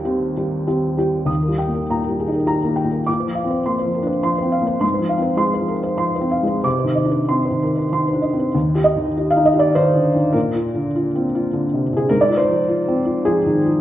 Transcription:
0.00 1.24 D#2 medium
0.00 0.37 G3 soft
0.00 0.05 G4 soft
0.00 0.66 A#4 medium
0.05 0.32 C4 soft
0.05 0.32 G4 soft
0.37 0.64 G3 soft
0.37 0.64 G4 soft
0.67 0.95 C4 soft
0.67 0.95 G4 soft
0.97 1.25 G3 soft
0.97 1.26 G4 soft
1.26 3.02 D#2 soft
1.26 1.52 D#6 soft
1.42 1.67 A#4 soft
1.48 1.81 G3 soft
1.58 1.83 G5 soft
1.68 2.00 A#3 soft
1.74 1.98 A#4 soft
1.90 2.21 A#2 soft
1.90 2.14 A#5 soft
2.04 2.28 A#4 soft
2.09 2.40 G3 soft
2.20 2.34 G#4 soft
2.28 2.60 D#4 soft
2.34 2.58 A#4 soft
2.46 2.79 G3 soft
2.46 2.72 A#5 soft
2.62 2.98 A#3 soft
2.62 2.87 A#4 soft
2.76 3.01 G5 soft
2.84 3.05 A#2 soft
2.90 3.07 A#4 soft
3.07 4.78 A#2 soft
3.07 3.31 D6 soft
3.20 3.45 C5 soft
3.27 3.58 F3 soft
3.35 3.59 F5 soft
3.44 3.77 C4 soft
3.50 3.74 C5 soft
3.66 3.97 A#3 soft
3.66 3.89 C6 soft
3.79 4.03 C5 soft
3.85 4.16 F3 soft
3.94 4.09 A#4 soft
4.02 4.35 D4 soft
4.07 4.32 C5 soft
4.23 4.55 F3 soft
4.23 4.47 C6 soft
4.38 4.62 C5 soft
4.42 4.74 C4 soft
4.52 4.76 F5 soft
4.61 4.82 A#3 soft
4.67 4.82 C5 soft
4.81 6.60 G#2 medium
4.81 5.05 C6 medium
4.94 5.19 C5 soft
4.99 5.32 F3 soft
5.09 5.34 F5 soft
5.18 5.51 C4 soft
5.22 5.48 C5 soft
5.37 5.71 G#3 soft
5.37 5.63 C6 medium
5.54 5.79 C5 soft
5.59 5.93 F3 soft
5.68 5.85 A#4 soft
5.83 6.10 C5 soft
5.97 6.33 F3 soft
5.97 6.25 C6 medium
6.16 6.42 C5 soft
6.21 6.55 C4 soft
6.31 6.57 F5 soft
6.43 6.64 G#3 soft
6.43 6.64 C5 soft
6.64 8.49 C3 medium
6.64 6.90 D6 soft
6.79 7.06 C5 soft
6.84 7.19 D#3 soft
6.95 7.22 D#5 soft
7.05 7.40 D4 soft
7.11 7.38 C5 soft
7.29 7.63 C4 soft
7.29 7.54 C6 soft
7.45 7.70 C5 soft
7.51 7.84 D#3 soft
7.62 7.77 A#4 soft
7.77 8.02 C5 soft
7.92 8.25 D#3 soft
7.92 8.17 C6 soft
8.08 8.33 C5 soft
8.13 8.46 D4 soft
8.22 8.47 D#5 soft
8.33 8.54 C4 soft
8.39 8.54 C5 soft
8.54 10.30 D#2 medium
8.75 9.07 G4 soft
8.84 9.29 D#5 medium
8.96 9.27 D#3 soft
9.17 9.48 G4 soft
9.31 9.45 F5 medium
9.36 9.67 D#4 soft
9.45 9.60 D#5 medium
9.53 9.86 G4 soft
9.59 9.74 D5 medium
9.75 10.07 D#3 soft
9.75 10.35 C5 medium
9.94 10.14 D3 soft
10.15 10.34 D#3 soft
10.33 12.05 A#2 medium
10.33 11.94 A#4 medium
10.55 10.86 F4 soft
10.75 11.06 D3 soft
10.96 11.26 F4 soft
11.15 11.45 C4 soft
11.35 11.65 F4 soft
11.53 11.83 D3 soft
11.74 11.92 C3 soft
11.93 12.11 D3 soft
11.93 12.10 G#4 medium
12.09 13.80 G#2 medium
12.09 12.24 A#4 medium
12.21 12.37 D5 medium
12.28 12.60 F4 soft
12.37 13.26 C5 medium
12.48 12.80 F3 soft
12.68 13.00 F4 soft
12.88 13.20 C4 soft
13.05 13.38 F4 soft
13.25 13.58 F3 soft
13.25 13.80 G#4 medium
13.46 13.66 D#3 soft
13.66 13.80 F3 soft

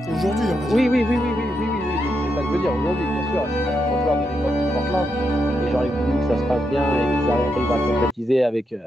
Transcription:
0.00 0.12 E5 soft
0.08 0.85 D2 soft
0.08 0.32 A3 soft
0.08 0.31 F#4 soft
0.08 0.33 F#5 medium
0.30 0.52 D4 soft
0.30 0.55 A4 soft
0.30 0.96 G5 medium
0.51 0.75 A3 soft
0.51 0.75 F#4 soft
0.73 0.92 D4 soft
0.73 0.93 A4 soft
0.93 1.70 D2 soft
0.93 1.16 A3 soft
0.93 1.17 F#4 soft
0.93 1.17 A5 medium
1.14 1.38 D4 soft
1.14 1.39 A4 soft
1.14 1.82 B5 medium
1.36 1.58 A3 soft
1.36 1.61 F#4 soft
1.56 1.78 D4 soft
1.56 1.79 A4 soft
1.79 2.54 D2 medium
1.79 2.03 A3 soft
1.79 2.03 F#4 soft
1.79 2.04 A5 medium
2.01 2.24 D4 soft
2.01 2.25 A4 soft
2.01 2.66 C#6 medium
2.22 2.45 A3 soft
2.22 2.46 F#4 soft
2.44 2.64 D4 soft
2.44 2.65 A4 soft
2.63 3.36 D2 soft
2.63 2.86 A3 soft
2.63 2.87 F#4 soft
2.63 2.87 B5 medium
2.84 3.06 D4 soft
2.84 3.09 A4 soft
2.84 3.46 A5 medium
3.04 3.27 A3 soft
3.04 3.28 F#4 soft
3.25 3.43 D4 soft
3.25 3.45 A4 soft
3.44 4.18 D2 soft
3.44 3.65 B3 soft
3.44 3.68 B4 soft
3.44 3.68 G5 medium
3.64 3.87 D4 soft
3.64 3.89 D5 soft
3.64 4.27 F#5 medium
3.85 4.08 B3 soft
3.85 4.09 B4 soft
4.06 4.25 D4 soft
4.06 4.28 D5 soft
4.26 5.00 D2 medium
4.26 4.48 B3 soft
4.26 4.49 B4 soft
4.26 5.88 G5 medium
4.47 4.70 D4 soft
4.47 4.72 D5 soft
4.68 4.90 B3 soft
4.68 4.91 B4 soft
4.89 5.08 D4 soft
4.89 5.09 D5 soft
5.09 5.81 D2 medium
5.09 5.30 B3 soft
5.09 5.32 B4 soft
5.29 5.51 D4 soft
5.29 5.51 D5 soft
5.49 5.72 B3 soft
5.49 5.72 B4 soft
5.70 5.89 D4 soft
5.70 5.91 D5 soft
5.89 6.62 D2 medium
5.89 6.11 B3 soft
5.89 6.13 B4 soft
6.10 6.32 D4 soft
6.10 6.34 D5 soft
6.30 6.52 B3 soft
6.30 6.53 B4 soft
6.50 6.70 D4 soft
6.50 6.72 D5 soft
6.70 7.44 D2 medium
6.70 6.92 D4 medium
6.70 6.96 A4 soft
6.70 7.32 A5 medium
6.91 7.13 F#4 soft
6.91 7.15 D5 soft
7.12 7.35 D4 soft
7.12 7.35 A4 soft
7.31 7.54 F#4 soft
7.31 7.54 D5 soft
7.31 7.54 B5 medium
7.52 8.11 D2 medium
7.52 7.76 D4 soft
7.52 7.78 A4 soft
7.52 7.94 C#6 medium
7.74 7.97 F#4 soft
7.74 7.99 D5 soft
7.95 8.11 D4 soft
7.95 8.11 A4 medium
7.95 8.11 B5 medium

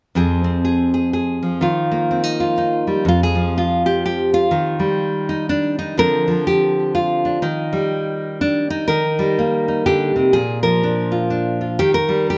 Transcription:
0.15 1.61 F2 medium
0.15 1.42 F3 soft
0.15 0.43 C4 medium
0.15 0.63 G#4 medium
0.44 1.58 C4 soft
0.65 0.93 G#4 medium
0.94 1.12 G#4 medium
1.13 1.59 G#4 medium
1.43 2.87 F3 soft
1.61 3.04 D#3 medium
1.61 2.39 F4 medium
1.92 3.07 A#3 soft
2.11 2.23 C4 medium
2.23 2.56 D#4 soft
2.40 3.07 F4 medium
2.58 3.04 D#4 medium
2.87 3.04 G3 medium
3.05 4.51 F2 medium
3.05 3.22 F4 medium
3.23 3.56 G#4 medium
3.35 4.79 F3 medium
3.58 3.86 F4 medium
3.86 4.04 G4 medium
4.06 4.33 G4 medium
4.34 5.79 F4 medium
4.51 5.95 D#3 medium
4.79 5.95 G3 medium
5.29 5.49 D#4 medium
5.49 5.78 D4 medium
5.79 5.98 D#4 medium
5.97 7.41 D3 medium
5.97 6.26 F3 soft
5.97 7.42 C4 soft
5.97 7.24 D4 soft
5.97 6.47 A#4 loud
6.28 7.44 F3 medium
6.47 6.94 G4 medium
6.95 7.43 F4 medium
7.25 7.42 D4 soft
7.42 8.86 D#3 medium
7.42 8.40 D#4 medium
7.73 8.87 G3 medium
8.41 8.70 D4 medium
8.70 9.38 D#4 medium
8.88 9.85 D#3 medium
8.88 9.85 A#4 loud
9.19 10.32 G3 medium
9.39 10.83 A#3 soft
9.68 10.33 D#4 soft
9.86 10.15 D3 medium
9.86 10.33 G4 medium
10.16 10.35 C3 medium
10.33 11.77 A#2 medium
10.33 10.62 G#4 medium
10.63 11.79 F3 medium
10.63 11.60 A#4 medium
10.83 11.29 D4 soft
11.12 11.60 F4 soft
11.30 11.77 D4 soft
11.61 11.77 F4 soft
11.79 12.37 D#3 medium
11.79 11.94 G4 loud
11.94 12.28 A#4 loud
12.09 12.37 G3 medium
12.30 12.37 G4 medium

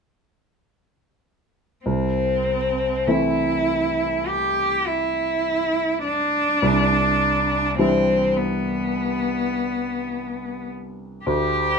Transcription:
1.86 3.03 C2 soft
1.86 3.09 C4 soft
3.07 6.59 E3 soft
3.07 6.59 A3 soft
3.07 6.59 C4 soft
3.07 4.29 E4 soft
3.07 6.59 E4 soft
4.27 4.88 G4 medium
4.87 6.04 E4 soft
6.05 7.75 D4 medium
6.62 7.75 C2 soft
7.78 11.22 E3 soft
7.78 11.22 G3 soft
7.78 8.39 C4 medium
7.78 11.22 D4 soft
7.78 11.22 E4 soft
8.37 10.69 B3 medium
11.25 11.78 D2 soft
11.25 11.78 G4 medium

